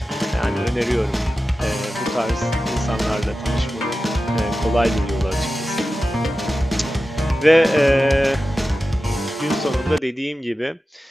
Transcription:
0.09 D3, snare
0.20 snare, ride
0.33 kick
0.43 G2 C3, kick, ride
0.56 F3, ride
0.66 C2 C3 D#3 A#3 D5, kick, ride
0.80 snare
0.90 C2, ride
1.13 A#1, snare, ride
1.25 C3, kick
1.36 C2, ride
1.49 kick
1.59 C2 D#3, open hi-hat
1.72 C3
1.84 ride
1.95 G3, ride
2.06 D4 D#4 A#4 C5, snare, ride
2.19 snare
2.29 F3 C5, kick, ride
2.41 A#2 A#3 C5
2.52 C2 D4 D#4 A#4 C5, kick, ride
2.65 snare
2.76 C2, ride
2.88 D#5
2.99 A#1 D#5, snare, ride
3.11 C3, snare
3.23 C2, kick, ride
3.45 C2 D#3, ride
3.58 C3, kick
3.69 ride
3.81 G3 D4 D#4 A#4 C5
3.92 ride
4.04 snare
4.15 F3, kick, ride
4.28 A#2 A#3, ride
4.38 C2, kick, ride
4.51 snare
4.62 C2, ride
4.85 A#1, snare, ride
4.98 C3, kick
5.09 C2, ride
5.21 kick
5.31 C2 D#3, open hi-hat
5.44 C3
5.55 open hi-hat
5.68 G3
5.78 D4 D#4 A#4 C5, snare, ride
5.91 snare
6.01 F3, kick, ride
6.14 A#2 A#3
6.25 C2 D4 D#4 A#4 C5, kick, ride
6.38 snare
6.48 C2, snare, ride
6.61 kick
6.71 A#1, snare, ride
6.83 C3, snare
6.95 C2, kick, ride
7.17 C2 D#3, ride
7.30 C3, kick
7.41 ride
7.53 G3
7.65 snare, ride
7.76 C3 D4 D#4 A#4 D5, snare
7.87 F3, kick, ride
7.99 A#3, ride
8.10 G1 G3 F4 A4, kick, ride
8.23 snare
8.34 G1, ride
8.57 F1, snare, ride
8.70 G2, kick
8.80 G1, ride
8.93 kick
9.04 G1 A#2, open hi-hat
9.16 G2
9.27 ride
9.39 D3, ride
9.50 A3 A#3 F4 G4, snare, ride
9.64 snare
9.73 C3 C5, kick, ride
9.86 F2 F3 C5

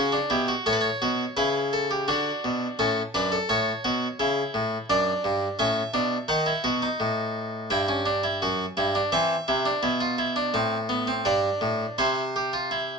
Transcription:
Already playing: C#3 C#4 F#4
0.12 D4
0.30 B2 E4 G4
0.48 F#4
0.66 A2 A4 C#5
0.73 B4
0.81 C#5
1.02 B2 F#4
1.37 C#3 E4 B4
1.73 A4
1.91 G4
2.08 D3 D4 F#4
2.44 B2
2.79 A2 C#4 A4
3.14 F#2 D4 B4
3.32 A4
3.49 A2 A4 C#5
3.84 B2 F#4
4.20 C#3 E4
4.54 A2
4.90 F#2 D4 D5
5.24 G2
5.59 A2 C#4 E5
5.94 B2 D4
6.28 D#3 D#4 F#5
6.46 E4
6.64 B2 F#4
6.82 D#4
7.00 A2
7.70 G2 E4 G5
7.88 C#4
8.06 D4
8.24 E4
8.42 F#2 F#4
8.77 G2 E4
8.95 D4
9.12 E3 C4 E5
9.48 C3 E4
9.65 D4
9.83 B2 E4
10.01 F4
10.18 E4
10.36 D4
10.54 A2 C4
10.89 B3
11.07 C4
11.25 G2 D4 D5
11.61 A2
11.98 C3 E4 C5
12.36 G4
12.53 F4
12.71 E4

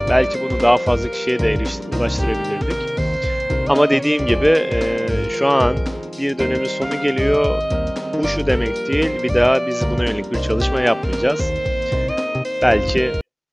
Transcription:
Already playing: G1 F3 G3 A#3 D4 F4 G4 A#4 D5
0.07 kick, closed hi-hat, tambourine, cowbell
0.24 closed hi-hat
0.34 C5, closed hi-hat, tambourine
0.50 G1, kick, snare, closed hi-hat
0.60 snare, clap, closed hi-hat, tambourine, cowbell
0.77 closed hi-hat
0.86 G1 A#4, kick, open hi-hat, tambourine
1.03 closed hi-hat
1.13 closed hi-hat, cowbell
1.29 closed hi-hat
1.39 D2 G3 D4 F4 A#4, kick, closed hi-hat, tambourine
1.56 kick, closed hi-hat
1.65 A#5, snare, clap, closed hi-hat, tambourine, cowbell
1.82 closed hi-hat
1.91 C2 C3 D#3 C4 D4 A#4 D#5, open hi-hat, tambourine
2.09 closed hi-hat
2.18 G4, kick, closed hi-hat, tambourine, cowbell
2.35 closed hi-hat
2.44 closed hi-hat, tambourine
2.61 D#2 A#4, kick, snare, closed hi-hat
2.71 snare, clap, closed hi-hat, tambourine, cowbell
2.87 closed hi-hat
2.97 D#2 C5, kick, snare, open hi-hat, tambourine
3.14 closed hi-hat
3.23 kick, closed hi-hat, cowbell
3.40 closed hi-hat
3.49 C2 D3 D#3 C4 A#4, kick, closed hi-hat, tambourine
3.66 D#5, closed hi-hat
3.76 snare, clap, closed hi-hat, tambourine, cowbell
3.92 C3, closed hi-hat
3.98 C#5
4.02 D5, open hi-hat, tambourine
4.19 C2, closed hi-hat
4.29 F1 D#3 F3 G#3 C4 D#4 F4 G#4, kick, closed hi-hat, tambourine, cowbell
4.45 closed hi-hat
4.55 C5, closed hi-hat, tambourine
4.72 G#1, kick, snare, closed hi-hat
4.81 snare, clap, closed hi-hat, tambourine, cowbell
4.98 closed hi-hat
5.08 G#1 A#4, kick, open hi-hat, tambourine
5.24 closed hi-hat
5.34 closed hi-hat, cowbell
5.50 closed hi-hat
5.60 G#1 F3 C4 D#4 G#4, kick, closed hi-hat, tambourine
5.77 kick, closed hi-hat
5.86 snare, clap, closed hi-hat, tambourine, cowbell
6.03 closed hi-hat
6.13 open hi-hat, tambourine
6.29 closed hi-hat
6.39 D#2 D#3 G3 C4 D#4 G4 A#4 C5, closed hi-hat, tambourine, cowbell
6.55 closed hi-hat
6.65 closed hi-hat, tambourine
6.82 C2 F5, snare, closed hi-hat
6.91 snare, clap, closed hi-hat, tambourine, cowbell
7.08 closed hi-hat
7.13 F5
7.18 C2 D#5, kick, snare, open hi-hat, tambourine
7.34 closed hi-hat
7.44 kick, closed hi-hat, cowbell
7.61 closed hi-hat
7.70 D#2 G3 C4 D#4 A#4, kick, closed hi-hat, tambourine
7.87 closed hi-hat
7.97 snare, clap, closed hi-hat, tambourine, cowbell
8.13 D#3, closed hi-hat
8.23 G1 F3 G3 A#3 D4 F4 A#4 D5, open hi-hat, tambourine
8.40 closed hi-hat
8.50 A#4, kick, closed hi-hat, tambourine, cowbell
8.66 closed hi-hat
8.76 closed hi-hat, tambourine
8.93 G1, kick, snare, closed hi-hat
9.02 C5, snare, clap, closed hi-hat, tambourine, cowbell
9.19 closed hi-hat
9.28 G1 D5, kick, open hi-hat, tambourine
9.45 closed hi-hat
9.55 closed hi-hat, cowbell
9.71 closed hi-hat
9.81 D2 G3 D4 F4 A#4, kick, closed hi-hat, tambourine
9.98 kick, closed hi-hat
10.07 snare, clap, closed hi-hat, tambourine, cowbell
10.24 closed hi-hat
10.34 C2 D#3 A#3 C4 D4 D#4 C5, open hi-hat, tambourine
10.50 closed hi-hat
10.60 G4, kick, closed hi-hat, tambourine, cowbell
10.76 closed hi-hat
10.86 closed hi-hat, tambourine
11.03 D#2 A#4, kick, snare, closed hi-hat
11.12 snare, clap, closed hi-hat, tambourine, cowbell
11.30 closed hi-hat
11.39 D#2 C5, kick, snare, open hi-hat, tambourine
11.56 closed hi-hat
11.65 kick, closed hi-hat, cowbell
11.82 closed hi-hat
11.92 C2 A#3 C4 D#4 C5, kick, closed hi-hat, tambourine
12.08 D#5, closed hi-hat
12.18 snare, clap, closed hi-hat, tambourine, cowbell
12.35 C3, closed hi-hat
12.45 C5, open hi-hat, tambourine
12.61 C2, closed hi-hat
12.70 F1 D#3 G#3 D#4 F4 C5, kick, closed hi-hat, cowbell
12.87 kick, closed hi-hat
12.97 A#4, closed hi-hat
13.14 F1, kick, closed hi-hat

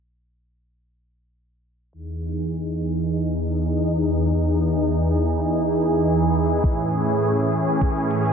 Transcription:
1.93 E2 E3 D#4 G#4, closed hi-hat
2.08 closed hi-hat
2.23 closed hi-hat
2.37 closed hi-hat
2.52 closed hi-hat
2.67 closed hi-hat
2.82 closed hi-hat
2.96 closed hi-hat
3.11 closed hi-hat
3.26 closed hi-hat
3.40 closed hi-hat
3.55 closed hi-hat
3.70 closed hi-hat
3.85 closed hi-hat
3.99 closed hi-hat
4.14 closed hi-hat
4.29 closed hi-hat
4.44 closed hi-hat
4.58 closed hi-hat
4.73 closed hi-hat
4.87 closed hi-hat
5.02 closed hi-hat
5.17 closed hi-hat
5.32 closed hi-hat
5.46 closed hi-hat
5.61 closed hi-hat
5.76 closed hi-hat
5.90 closed hi-hat
6.05 closed hi-hat
6.20 closed hi-hat
6.34 closed hi-hat
6.49 closed hi-hat
6.64 A2 C#4, kick, closed hi-hat
6.79 closed hi-hat
6.93 closed hi-hat
7.08 closed hi-hat
7.23 closed hi-hat
7.37 closed hi-hat
7.52 closed hi-hat
7.67 closed hi-hat
7.81 kick, closed hi-hat
7.96 closed hi-hat
8.11 closed hi-hat
8.26 closed hi-hat

